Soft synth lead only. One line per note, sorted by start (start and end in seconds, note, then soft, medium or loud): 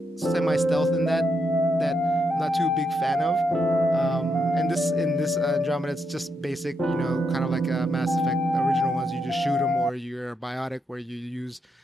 0.24 1.07 C5 medium
1.05 1.82 E5 loud
1.82 1.91 E5 medium
1.89 2.32 F5 loud
2.30 3.14 G5 loud
3.13 3.54 F5 loud
3.53 4.34 E5 loud
4.35 4.72 F5 loud
4.76 6.36 D5 loud
8.06 9.24 G5 loud
9.29 9.90 F5 loud